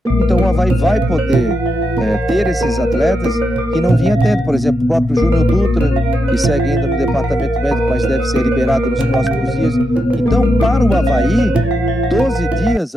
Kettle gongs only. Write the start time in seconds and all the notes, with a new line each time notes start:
0.05 A#4
0.10 A#1
0.70 B3
1.97 B3
2.61 A#4
3.25 B3
3.89 A#2
4.54 B3
5.17 A#4
5.22 A#1
5.81 B3
7.08 B3
7.71 A#4
8.34 B3
8.98 A#2
9.62 B3
10.26 A#4
10.31 A#1
10.90 B3
12.19 B3